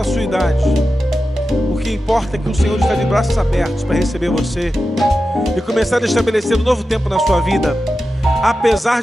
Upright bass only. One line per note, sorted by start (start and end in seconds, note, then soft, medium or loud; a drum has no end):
0.00 0.24 G1 medium
0.28 muted upright bass stroke soft
0.41 1.45 C2 medium
1.49 2.54 G1 medium
2.58 2.93 D#2 medium
2.93 3.29 C2 medium
3.30 3.64 F1 medium
3.65 4.00 G1 medium
4.02 4.37 A1 medium
4.38 4.51 B1 medium
4.50 4.62 G1 medium
4.62 4.74 F1 medium
4.74 5.09 F#2 medium
5.10 5.45 F2 medium
5.46 5.82 D#2 medium
5.82 6.17 G2 medium
6.18 6.53 F2 medium
6.54 6.90 D2 medium
6.90 7.13 C2 medium
7.14 muted upright bass stroke soft
7.26 7.62 B1 medium
7.63 7.98 A#1 medium
8.00 8.35 C2 medium
8.36 8.71 D2 medium
8.72 8.79 E2 medium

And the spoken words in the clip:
a sua idade, o que importa é que o Senhor está de braços abertos para receber você e começar a estabelecer um novo tempo na sua vida. Apesar